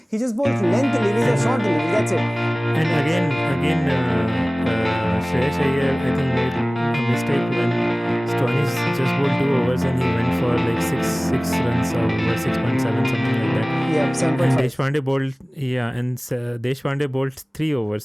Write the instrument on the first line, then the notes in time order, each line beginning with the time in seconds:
clean electric guitar
0.45 A#2
0.64 D4
0.83 F4
1.02 A#3
1.22 D4
1.41 A#3
1.60 D4
1.79 F4
1.98 A#2
2.17 D4
2.36 F4
2.55 A#3
2.75 C4
2.84 D4
2.94 A#3
3.13 D4
3.31 F4
3.50 F2
3.70 C4
3.90 A4
4.08 A3
4.28 C4
4.47 A3
4.66 C4
4.85 A4
5.04 F2
5.24 C4
5.42 A4
5.62 A3
5.81 C4
6.00 A3
6.18 C4
6.37 A4
6.56 A#2
6.76 A#3
6.94 F4
7.14 D4
7.32 F3
7.52 F4
7.71 D4
7.90 A#3
8.09 A#2
8.29 A#3
8.47 F4
8.68 C4
8.77 D4
8.87 F3
9.05 F4
9.24 D4
9.43 A#3
9.63 F2
9.82 A3
10.01 A4
10.20 C4
10.39 E3
10.58 A4
10.76 C4
10.96 A3
11.15 F2
11.34 A3
11.53 A4
11.72 C4
11.90 E3
12.09 G4
12.18 A4
12.28 C4
12.47 A3
12.67 C3
12.86 A#3
13.05 F4
13.15 G4
13.24 C4
13.44 E3
13.63 G4
13.81 C4
14.01 A#3
14.20 C3
14.38 A#3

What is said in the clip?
He just bowls length deliveries or short deliveries. That's it And again, again, uh, uh, Shreyas Iyer, I think, made a mistake when Stoinis just bowled two overs and he went for like six six runs over six point seven something like that. yeah 7.5 And Deshpande bowled yeah, and uh, Deshpande bowled three overs.